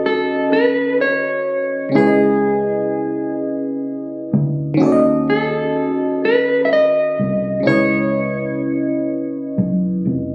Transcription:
Already playing: D#2 D#3 C#4 F#4 A4 D#5
0.06 A4
0.53 B4
1.01 C#5
1.89 C#3 C#4
1.95 C#2 E4 G#4 B4
2.00 C#5
2.07 D#5
3.86 B1
4.33 D2
4.74 D#3 C#4
4.80 D#2 F#4 A4
4.86 D5
4.92 D#5
5.30 A4
6.25 B4
6.65 E5
6.73 D#5
7.19 C2
7.60 C#3 C#4
7.66 C#2 E4 B4 C#5
7.72 D#5
9.58 B1
10.05 F1

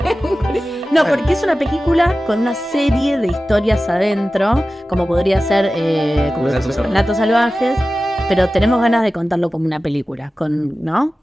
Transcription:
0.00 A3 B4 D5 G5 B5, bombo rim, bombo low
0.06 A4
0.21 B4 D5 B5, bombo low
0.42 G4 B4 D5 G5 B5, bombo low
0.46 B3 B4
0.83 D4 B4 D5 G5 B5, bombo rim
1.06 B4 D5 B5
1.25 G4 B4 D5 G5 B5, bombo low
1.66 B4 D5 G5 B5, bombo rim, bombo low
1.70 D4
1.86 B4 D5 B5, bombo low
2.06 E4 G4 C5 E5 G5, bombo low
2.12 E4 E5
2.48 E4 C5 E5, bombo rim
2.52 G5
2.72 E4 C5 G5
2.88 E4 G4 C5 E5 G5, bombo low
3.29 E5, bombo rim, bombo low
3.33 E4 C5 G5
3.49 bombo low
3.54 E4 C5 G5
3.71 E4 G4 C5 E5 G5, bombo low
4.12 E4, bombo rim
4.16 C5 E5 G5
4.36 E4 C5 G5
4.53 E4 G4 E5 G5, bombo low
4.57 C5
4.93 E4 C5 E5 G5, bombo rim, bombo low
5.14 E4 C5 G5, bombo low
5.35 E4 G4 B4 E5 G5, bombo low
5.74 D5 E5, bombo rim
5.78 D4 E4 B4 G5
5.97 E4 B4 G5
6.16 B3 E4 G4 B4 E5 G5, bombo low
6.57 D4 E4 B4 D5 E5 G5, bombo rim, bombo low
6.63 B3 B4
6.70 D4 D5
6.77 E4 B4 G5, bombo low
6.97 E4 G4 B4 E5 G5, bombo low
7.02 E4
7.37 E4 G4 B4 E5 G5, bombo rim
7.59 E4 B4 G5
7.77 E4 G4 B4 E5 G5, bombo low
8.18 E4 B4 E5 G5, bombo rim, bombo low
8.39 E4 B4 G5, bombo low
8.58 E4 G4 B4 E5 G5, bombo low

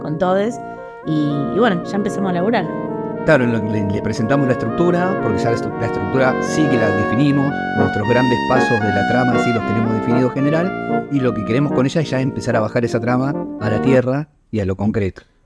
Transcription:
Already playing: A#1 C#3 A#3 A#4 C#5
0.21 F4 C#5
0.49 A#4 F5
0.76 C5
1.03 A#1 C#3 A#3 F4 C#5
1.30 D#5
1.84 C#3 A#3 F4 C#5
2.37 C#5
2.62 D#3 A3 D#4 C5
2.88 A4
3.14 A#4
3.39 D#3 A3 D#4 A4
4.18 A#1 C#3 A#3 F4 C#5
4.69 D#5
4.94 C#3 A#3 F4 C#5
5.20 A#4
5.45 C5
5.70 F#1 D#3 A#3 F#4 A#4
6.22 C5
6.47 D#3 A#3 F#4 C#5
7.25 F#1 C#5
7.50 F#5
7.77 C#3 A#3 F#4
8.02 C#2 A#5
8.53 C#3 A#3 F#4 G#5
8.80 B1 F#5
9.31 D#3 B3 F#4 F5
9.58 C2 F4
9.85 A4
10.10 D#3 A3 F4
10.36 A#1 D5
10.63 F5
10.89 D3 A#3 F4
11.16 B1 D#5
11.70 D#3 F#3 D#4 G#4
11.97 A#1 A#4
12.51 F3 A#3 D4
12.78 F1 F4
13.07 D#4
13.33 F3 D4
13.60 D#2 A#3 F#4
13.86 A#3 F#4 A#4

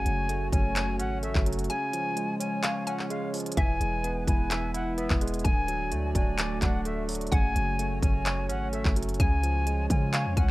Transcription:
Already playing: C#3 A3 F#4 C#5 F#5 G#5
0.06 F#1 F#3, closed hi-hat
0.29 A3, closed hi-hat
0.52 F#1 C#4 G#5, kick, closed hi-hat
0.76 C#5, clap, closed hi-hat
0.99 G#1 C#4 F#5, closed hi-hat
1.23 A3 E5, closed hi-hat
1.35 F#1, kick, clap
1.46 F#3, closed hi-hat
1.53 closed hi-hat
1.59 closed hi-hat
1.64 closed hi-hat
1.70 C#3 G#3 F4 C#5 G#5, closed hi-hat
1.93 F3, closed hi-hat
2.17 G#3, closed hi-hat
2.40 C#4 G#5, closed hi-hat
2.63 C#5 F5, clap, closed hi-hat
2.87 C#4 F#5 G#5, closed hi-hat
2.99 clap
3.10 G#3 F5, closed hi-hat
3.34 F3, closed hi-hat, open hi-hat
3.40 closed hi-hat
3.46 closed hi-hat
3.52 closed hi-hat
3.57 E1 E3 E4 B4 E5 G#5, kick, closed hi-hat
3.81 E1 G#3, closed hi-hat
4.04 B3, closed hi-hat
4.27 E1 E4 G#5, kick, closed hi-hat
4.51 E5, clap, closed hi-hat
4.74 E4 F#5, closed hi-hat
4.98 B3 E5, closed hi-hat
5.10 E1, kick, clap
5.21 G#3, closed hi-hat
5.28 closed hi-hat
5.34 closed hi-hat
5.39 closed hi-hat
5.44 D1 D3 A3 F#4 D5 G#5, kick, closed hi-hat
5.68 F#3, closed hi-hat
5.92 D2 A3, closed hi-hat
6.15 D1 D4 G#5, kick, closed hi-hat
6.38 D5, clap, closed hi-hat
6.62 D1 D4 F#5, kick, clap, closed hi-hat
6.85 A3 E5, closed hi-hat
7.09 F#3, closed hi-hat, open hi-hat
7.15 closed hi-hat
7.21 closed hi-hat
7.27 closed hi-hat
7.32 F#1 C#3 F#4 C#5 F#5 G#5, kick, closed hi-hat
7.55 F#1 F#3, closed hi-hat
7.79 A3, closed hi-hat
8.02 F#1 C#4 G#5, kick, closed hi-hat
8.26 C#5, clap, closed hi-hat
8.49 G#1 C#4 F#5, closed hi-hat
8.73 A3 E5, closed hi-hat
8.85 F#1, kick, clap
8.96 F#3, closed hi-hat
9.03 closed hi-hat
9.09 closed hi-hat
9.14 closed hi-hat
9.20 C#2 C#3 G#3 F4 C#5 G#5, kick, closed hi-hat
9.43 F3, closed hi-hat
9.67 G#3, closed hi-hat
9.90 C#3 C#4 G#5, kick, closed hi-hat
10.13 C#5 F5, clap, closed hi-hat
10.26 F2
10.37 C#2 C#4 F#5 G#5, kick, closed hi-hat

